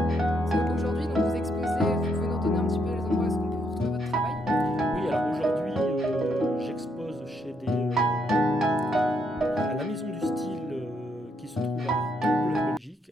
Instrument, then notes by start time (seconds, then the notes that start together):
felt piano
Already playing: E1 E2 B4 G#5
0.19 F#5
0.51 G#3 B3 E4 G#5
1.15 G#3 B3 E4 E5
1.63 F#5
1.80 E1 E2 G#4 E5
2.44 F#3 G#3 E4
3.10 F#3 G#3 E4
3.80 B2
4.13 G#5 B5
4.47 D#3 G#3 B3 F#5 A5
4.79 E5 G#5
5.12 D#5 F#5
5.43 B4 D#5
5.76 C#3 G#4 C#5
6.04 D#5
6.13 C#5
6.21 B4
6.31 C#5
6.40 B3 C#4 E4
7.67 B2
7.97 G#5 B5
8.29 D#3 G#3 B3 F#5 A5
8.61 E5 G#5
8.92 D#5 F#5
9.41 B4 D#5
9.57 C#3 E5 G#5
10.22 B3 C#4 E4
11.56 B2
11.89 G#5 B5
12.22 D#3 G#3 B3 F#5 A5
12.55 E5 G#5